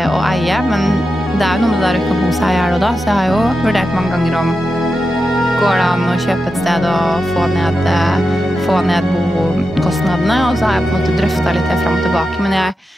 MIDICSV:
0, 0, Header, 1, 12, 480
1, 0, Start_track
1, 0, Key_signature, 5, "minor"
1, 0, Tempo, 814111
1, 27, Time_signature, 4, 2, 24, 8
1, 3387, Tempo, 801068
1, 7564, End_track
2, 0, Start_track
2, 0, Title_t, "Violin section"
2, 0, Program_c, 0, 48
2, 23, Note_on_c, 0, 80, 66
2, 1908, Note_off_c, 0, 80, 0
2, 1930, Note_on_c, 0, 80, 77
2, 3844, Note_off_c, 0, 80, 0
2, 3866, Note_on_c, 0, 78, 72
2, 5765, Note_off_c, 0, 78, 0
2, 5792, Note_on_c, 0, 78, 81
2, 7564, Note_off_c, 0, 78, 0
2, 7564, End_track
3, 0, Start_track
3, 0, Title_t, "Flute section"
3, 0, Program_c, 1, 73
3, 29, Note_on_c, 1, 75, 85
3, 598, Note_off_c, 1, 75, 0
3, 744, Note_on_c, 1, 73, 78
3, 973, Note_on_c, 1, 75, 94
3, 981, Note_off_c, 1, 73, 0
3, 1454, Note_off_c, 1, 75, 0
3, 1456, Note_on_c, 1, 71, 80
3, 1928, Note_on_c, 1, 75, 82
3, 1933, Note_off_c, 1, 71, 0
3, 2401, Note_on_c, 1, 76, 80
3, 2412, Note_off_c, 1, 75, 0
3, 2726, Note_off_c, 1, 76, 0
3, 2897, Note_on_c, 1, 82, 115
3, 3609, Note_off_c, 1, 82, 0
3, 3623, Note_on_c, 1, 80, 79
3, 3866, Note_on_c, 1, 78, 85
3, 3867, Note_off_c, 1, 80, 0
3, 4576, Note_off_c, 1, 78, 0
3, 4586, Note_on_c, 1, 76, 78
3, 4829, Note_on_c, 1, 78, 93
3, 4830, Note_off_c, 1, 76, 0
3, 5071, Note_off_c, 1, 78, 0
3, 5072, Note_on_c, 1, 76, 80
3, 5192, Note_off_c, 1, 76, 0
3, 5193, Note_on_c, 1, 75, 73
3, 5313, Note_off_c, 1, 75, 0
3, 5314, Note_on_c, 1, 73, 88
3, 5642, Note_off_c, 1, 73, 0
3, 5794, Note_on_c, 1, 75, 81
3, 6260, Note_off_c, 1, 75, 0
3, 6268, Note_on_c, 1, 78, 98
3, 6746, Note_off_c, 1, 78, 0
3, 6747, Note_on_c, 1, 82, 102
3, 7467, Note_off_c, 1, 82, 0
3, 7468, Note_on_c, 1, 80, 75
3, 7564, Note_off_c, 1, 80, 0
3, 7564, End_track
4, 0, Start_track
4, 0, Title_t, "Oboe"
4, 0, Program_c, 2, 68
4, 22, Note_on_c, 2, 75, 88
4, 746, Note_on_c, 2, 73, 74
4, 754, Note_off_c, 2, 75, 0
4, 976, Note_on_c, 2, 75, 80
4, 985, Note_off_c, 2, 73, 0
4, 1459, Note_on_c, 2, 71, 73
4, 1468, Note_off_c, 2, 75, 0
4, 1772, Note_off_c, 2, 71, 0
4, 1935, Note_on_c, 2, 75, 90
4, 2393, Note_off_c, 2, 75, 0
4, 2413, Note_on_c, 2, 76, 76
4, 2913, Note_on_c, 2, 82, 91
4, 2922, Note_off_c, 2, 76, 0
4, 3627, Note_off_c, 2, 82, 0
4, 3631, Note_on_c, 2, 80, 75
4, 3866, Note_off_c, 2, 80, 0
4, 3872, Note_on_c, 2, 78, 87
4, 4599, Note_on_c, 2, 76, 85
4, 4608, Note_off_c, 2, 78, 0
4, 4833, Note_on_c, 2, 78, 75
4, 4842, Note_off_c, 2, 76, 0
4, 5070, Note_on_c, 2, 76, 78
4, 5079, Note_off_c, 2, 78, 0
4, 5183, Note_on_c, 2, 75, 83
4, 5192, Note_off_c, 2, 76, 0
4, 5305, Note_on_c, 2, 73, 82
4, 5314, Note_off_c, 2, 75, 0
4, 5625, Note_off_c, 2, 73, 0
4, 5792, Note_on_c, 2, 75, 83
4, 6266, Note_on_c, 2, 78, 94
4, 6275, Note_off_c, 2, 75, 0
4, 6747, Note_on_c, 2, 82, 88
4, 6756, Note_off_c, 2, 78, 0
4, 7468, Note_on_c, 2, 80, 70
4, 7477, Note_off_c, 2, 82, 0
4, 7564, Note_off_c, 2, 80, 0
4, 7564, End_track
5, 0, Start_track
5, 0, Title_t, "Violin section"
5, 0, Program_c, 3, 48
5, 28, Note_on_c, 3, 78, 67
5, 1911, Note_off_c, 3, 78, 0
5, 1940, Note_on_c, 3, 76, 78
5, 3849, Note_off_c, 3, 76, 0
5, 3869, Note_on_c, 3, 73, 70
5, 5767, Note_off_c, 3, 73, 0
5, 5796, Note_on_c, 3, 75, 64
5, 7564, Note_off_c, 3, 75, 0
5, 7564, End_track
6, 0, Start_track
6, 0, Title_t, "Harp"
6, 0, Program_c, 4, 46
6, 0, Note_on_c, 4, 63, 51
6, 0, Note_on_c, 4, 66, 67
6, 0, Note_on_c, 4, 75, 54
6, 0, Note_on_c, 4, 78, 55
6, 27, Note_on_c, 4, 51, 77
6, 141, Note_off_c, 4, 63, 0
6, 148, Note_on_c, 4, 63, 51
6, 271, Note_on_c, 4, 59, 56
6, 381, Note_off_c, 4, 66, 0
6, 388, Note_on_c, 4, 66, 50
6, 508, Note_on_c, 4, 68, 62
6, 738, Note_off_c, 4, 78, 0
6, 745, Note_on_c, 4, 78, 57
6, 863, Note_on_c, 4, 80, 64
6, 975, Note_off_c, 4, 78, 0
6, 982, Note_on_c, 4, 78, 55
6, 1096, Note_off_c, 4, 80, 0
6, 1103, Note_on_c, 4, 80, 70
6, 1215, Note_off_c, 4, 78, 0
6, 1222, Note_on_c, 4, 78, 64
6, 1449, Note_off_c, 4, 66, 0
6, 1456, Note_on_c, 4, 66, 59
6, 1571, Note_off_c, 4, 59, 0
6, 1578, Note_on_c, 4, 59, 54
6, 1686, Note_off_c, 4, 63, 0
6, 1693, Note_on_c, 4, 63, 59
6, 1721, Note_off_c, 4, 75, 0
6, 1807, Note_off_c, 4, 59, 0
6, 1814, Note_on_c, 4, 59, 53
6, 1931, Note_on_c, 4, 52, 81
6, 1952, Note_off_c, 4, 63, 0
6, 1953, Note_off_c, 4, 51, 0
6, 1953, Note_off_c, 4, 66, 0
6, 1955, Note_off_c, 4, 78, 0
6, 2173, Note_on_c, 4, 56, 52
6, 2286, Note_off_c, 4, 68, 0
6, 2293, Note_on_c, 4, 68, 60
6, 2405, Note_off_c, 4, 56, 0
6, 2412, Note_on_c, 4, 56, 63
6, 2529, Note_off_c, 4, 68, 0
6, 2536, Note_on_c, 4, 68, 55
6, 2650, Note_off_c, 4, 80, 0
6, 2657, Note_on_c, 4, 80, 60
6, 2774, Note_off_c, 4, 68, 0
6, 2781, Note_on_c, 4, 68, 61
6, 2896, Note_off_c, 4, 80, 0
6, 3018, Note_off_c, 4, 68, 0
6, 3025, Note_on_c, 4, 68, 66
6, 3146, Note_on_c, 4, 80, 65
6, 3255, Note_off_c, 4, 68, 0
6, 3262, Note_on_c, 4, 68, 59
6, 3372, Note_off_c, 4, 56, 0
6, 3380, Note_on_c, 4, 56, 68
6, 3503, Note_on_c, 4, 64, 56
6, 3617, Note_off_c, 4, 56, 0
6, 3625, Note_on_c, 4, 56, 67
6, 3738, Note_off_c, 4, 64, 0
6, 3745, Note_on_c, 4, 64, 58
6, 3868, Note_on_c, 4, 42, 85
6, 3887, Note_off_c, 4, 64, 0
6, 3888, Note_off_c, 4, 52, 0
6, 3889, Note_off_c, 4, 59, 0
6, 3988, Note_on_c, 4, 49, 56
6, 4101, Note_off_c, 4, 56, 0
6, 4108, Note_on_c, 4, 56, 50
6, 4341, Note_off_c, 4, 68, 0
6, 4348, Note_on_c, 4, 68, 66
6, 4470, Note_on_c, 4, 66, 62
6, 4594, Note_on_c, 4, 78, 59
6, 4708, Note_off_c, 4, 80, 0
6, 4716, Note_on_c, 4, 80, 65
6, 4831, Note_off_c, 4, 78, 0
6, 4838, Note_on_c, 4, 78, 74
6, 4953, Note_off_c, 4, 80, 0
6, 4960, Note_on_c, 4, 80, 75
6, 5074, Note_off_c, 4, 78, 0
6, 5081, Note_on_c, 4, 78, 67
6, 5196, Note_off_c, 4, 68, 0
6, 5204, Note_on_c, 4, 68, 56
6, 5315, Note_off_c, 4, 66, 0
6, 5322, Note_on_c, 4, 66, 67
6, 5432, Note_off_c, 4, 56, 0
6, 5439, Note_on_c, 4, 56, 56
6, 5551, Note_off_c, 4, 49, 0
6, 5558, Note_on_c, 4, 49, 62
6, 5673, Note_off_c, 4, 56, 0
6, 5680, Note_on_c, 4, 56, 61
6, 5798, Note_on_c, 4, 51, 85
6, 5809, Note_off_c, 4, 42, 0
6, 5813, Note_off_c, 4, 49, 0
6, 5813, Note_off_c, 4, 80, 0
6, 5814, Note_off_c, 4, 56, 0
6, 5815, Note_off_c, 4, 68, 0
6, 5919, Note_on_c, 4, 63, 59
6, 6038, Note_on_c, 4, 54, 49
6, 6149, Note_off_c, 4, 66, 0
6, 6156, Note_on_c, 4, 66, 58
6, 6272, Note_on_c, 4, 70, 61
6, 6386, Note_off_c, 4, 66, 0
6, 6393, Note_on_c, 4, 66, 60
6, 6504, Note_off_c, 4, 78, 0
6, 6511, Note_on_c, 4, 78, 55
6, 6630, Note_on_c, 4, 82, 60
6, 6743, Note_off_c, 4, 78, 0
6, 6862, Note_off_c, 4, 82, 0
6, 6869, Note_on_c, 4, 82, 59
6, 6989, Note_on_c, 4, 78, 57
6, 7100, Note_off_c, 4, 66, 0
6, 7107, Note_on_c, 4, 66, 55
6, 7221, Note_off_c, 4, 54, 0
6, 7228, Note_on_c, 4, 54, 58
6, 7342, Note_off_c, 4, 63, 0
6, 7349, Note_on_c, 4, 63, 51
6, 7460, Note_off_c, 4, 54, 0
6, 7467, Note_on_c, 4, 54, 52
6, 7564, Note_off_c, 4, 51, 0
6, 7564, Note_off_c, 4, 54, 0
6, 7564, Note_off_c, 4, 63, 0
6, 7564, Note_off_c, 4, 66, 0
6, 7564, Note_off_c, 4, 70, 0
6, 7564, Note_off_c, 4, 78, 0
6, 7564, Note_off_c, 4, 82, 0
6, 7564, End_track
7, 0, Start_track
7, 0, Title_t, "Clarinet"
7, 0, Program_c, 5, 71
7, 18, Note_on_c, 5, 63, 96
7, 724, Note_off_c, 5, 63, 0
7, 738, Note_on_c, 5, 61, 89
7, 969, Note_on_c, 5, 63, 115
7, 978, Note_off_c, 5, 61, 0
7, 1452, Note_off_c, 5, 63, 0
7, 1457, Note_on_c, 5, 59, 83
7, 1764, Note_off_c, 5, 59, 0
7, 1931, Note_on_c, 5, 63, 110
7, 2412, Note_on_c, 5, 64, 98
7, 2420, Note_off_c, 5, 63, 0
7, 2903, Note_on_c, 5, 70, 127
7, 2912, Note_off_c, 5, 64, 0
7, 3629, Note_on_c, 5, 68, 107
7, 3638, Note_off_c, 5, 70, 0
7, 3859, Note_off_c, 5, 68, 0
7, 3863, Note_on_c, 5, 66, 116
7, 4582, Note_on_c, 5, 64, 94
7, 4591, Note_off_c, 5, 66, 0
7, 4827, Note_on_c, 5, 66, 114
7, 4836, Note_off_c, 5, 64, 0
7, 5073, Note_on_c, 5, 64, 98
7, 5082, Note_off_c, 5, 66, 0
7, 5200, Note_on_c, 5, 63, 84
7, 5209, Note_off_c, 5, 64, 0
7, 5315, Note_on_c, 5, 61, 87
7, 5324, Note_off_c, 5, 63, 0
7, 5630, Note_off_c, 5, 61, 0
7, 5783, Note_on_c, 5, 63, 106
7, 6272, Note_on_c, 5, 66, 104
7, 6281, Note_off_c, 5, 63, 0
7, 6749, Note_on_c, 5, 70, 127
7, 6758, Note_off_c, 5, 66, 0
7, 7466, Note_on_c, 5, 68, 99
7, 7475, Note_off_c, 5, 70, 0
7, 7564, Note_off_c, 5, 68, 0
7, 7564, End_track
8, 0, Start_track
8, 0, Title_t, "French horn section"
8, 0, Program_c, 6, 60
8, 21, Note_on_c, 6, 68, 75
8, 23, Note_on_c, 6, 59, 79
8, 1907, Note_off_c, 6, 68, 0
8, 1908, Note_off_c, 6, 59, 0
8, 1929, Note_on_c, 6, 59, 84
8, 1930, Note_on_c, 6, 68, 85
8, 3774, Note_off_c, 6, 59, 0
8, 3774, Note_off_c, 6, 68, 0
8, 3875, Note_on_c, 6, 61, 86
8, 3880, Note_on_c, 6, 68, 88
8, 5770, Note_off_c, 6, 61, 0
8, 5772, Note_off_c, 6, 68, 0
8, 5785, Note_on_c, 6, 58, 83
8, 5787, Note_on_c, 6, 66, 76
8, 7564, Note_off_c, 6, 58, 0
8, 7564, Note_off_c, 6, 66, 0
8, 7564, End_track
9, 0, Start_track
9, 0, Title_t, "Viola section"
9, 0, Program_c, 7, 48
9, 23, Note_on_c, 7, 59, 78
9, 1908, Note_off_c, 7, 59, 0
9, 1927, Note_on_c, 7, 59, 71
9, 3843, Note_off_c, 7, 59, 0
9, 3865, Note_on_c, 7, 56, 83
9, 5765, Note_off_c, 7, 56, 0
9, 5795, Note_on_c, 7, 58, 73
9, 7564, Note_off_c, 7, 58, 0
9, 7564, End_track
10, 0, Start_track
10, 0, Title_t, "Felt piano"
10, 0, Program_c, 8, 0
10, 0, Control_c, 8, 64, 127
10, 24, Note_on_c, 8, 39, 67
10, 37, Control_c, 8, 64, 0
10, 122, Control_c, 8, 64, 127
10, 504, Note_on_c, 8, 51, 54
10, 973, Note_on_c, 8, 59, 54
10, 978, Note_on_c, 8, 66, 53
10, 980, Note_on_c, 8, 68, 63
10, 1266, Note_off_c, 8, 51, 0
10, 1907, Note_off_c, 8, 59, 0
10, 1909, Note_off_c, 8, 39, 0
10, 1909, Note_off_c, 8, 66, 0
10, 1910, Note_off_c, 8, 68, 0
10, 1931, Note_on_c, 8, 40, 69
10, 1946, Control_c, 8, 64, 0
10, 2055, Control_c, 8, 64, 127
10, 2414, Note_on_c, 8, 47, 57
10, 2908, Note_on_c, 8, 59, 56
10, 2911, Note_on_c, 8, 68, 66
10, 3197, Note_off_c, 8, 47, 0
10, 3845, Note_off_c, 8, 40, 0
10, 3846, Note_off_c, 8, 59, 0
10, 3847, Note_off_c, 8, 68, 0
10, 3871, Note_on_c, 8, 42, 75
10, 3881, Control_c, 8, 64, 0
10, 3973, Control_c, 8, 64, 127
10, 4355, Note_on_c, 8, 49, 58
10, 4836, Note_on_c, 8, 54, 64
10, 4838, Note_on_c, 8, 66, 59
10, 4840, Note_on_c, 8, 68, 69
10, 5123, Note_off_c, 8, 49, 0
10, 5768, Note_off_c, 8, 42, 0
10, 5768, Note_off_c, 8, 54, 0
10, 5769, Note_off_c, 8, 66, 0
10, 5770, Note_off_c, 8, 68, 0
10, 5794, Note_on_c, 8, 39, 74
10, 5803, Control_c, 8, 64, 0
10, 5908, Control_c, 8, 64, 127
10, 6267, Note_on_c, 8, 46, 57
10, 6749, Note_on_c, 8, 54, 55
10, 6749, Note_on_c, 8, 66, 60
10, 6755, Note_on_c, 8, 70, 63
10, 7032, Note_off_c, 8, 46, 0
10, 7564, Note_off_c, 8, 39, 0
10, 7564, Note_off_c, 8, 54, 0
10, 7564, Note_off_c, 8, 66, 0
10, 7564, Note_off_c, 8, 70, 0
10, 7564, End_track
11, 0, Start_track
11, 0, Title_t, "Cello section"
11, 0, Program_c, 10, 48
11, 27, Note_on_c, 10, 39, 69
11, 1911, Note_off_c, 10, 39, 0
11, 1932, Note_on_c, 10, 40, 75
11, 3845, Note_off_c, 10, 40, 0
11, 3869, Note_on_c, 10, 42, 88
11, 5766, Note_off_c, 10, 42, 0
11, 5788, Note_on_c, 10, 39, 83
11, 7564, Note_off_c, 10, 39, 0
11, 7564, End_track
12, 0, Start_track
12, 0, Title_t, "Double bass section"
12, 0, Program_c, 11, 48
12, 24, Note_on_c, 11, 39, 68
12, 1909, Note_off_c, 11, 39, 0
12, 1937, Note_on_c, 11, 28, 75
12, 3848, Note_off_c, 11, 28, 0
12, 3871, Note_on_c, 11, 30, 77
12, 5767, Note_off_c, 11, 30, 0
12, 5792, Note_on_c, 11, 39, 77
12, 7564, Note_off_c, 11, 39, 0
12, 7564, End_track
0, 0, End_of_file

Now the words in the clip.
å eie, men det er jo noe med det der å ikke bo seg i hjel og da. Så jeg har jo vurdert mange ganger om Går det an å kjøpe et sted og få ned, eh, få ned bokostnadene? Og så har jeg på en måte drøfta litt det fram og tilbake. Men jeg,